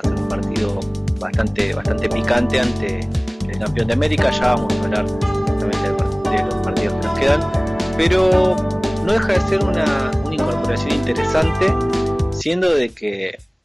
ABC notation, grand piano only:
X:1
M:4/4
L:1/8
Q:1/4=116
K:G
V:1 name="Grand piano"
[A,DGd]6- [A,DGd] [A,DGd] | [A,EFd]8 | [A,DGd]2 [A,DGd]3 [A,DGd]3 | [A,EFd]2 [A,EFd]3 [A,EFd]3 |
[A,DGd]2 [A,DGd]3 [A,DGcd]3 | [B,EGe]2 [B,EGe]3 [B,EGe]3 |]
V:2 name="Grand piano" clef=bass
G,,3 z4 z | z8 | G,,3 z4 z | z8 |
G,,3 z4 z | G,,3 z4 z |]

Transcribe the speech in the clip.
a ser un partido bastante, bastante picante ante el campeón de América, ya vamos a hablar justamente de, los partidos que nos quedan, pero no deja de ser una, una incorporación interesante, siendo de que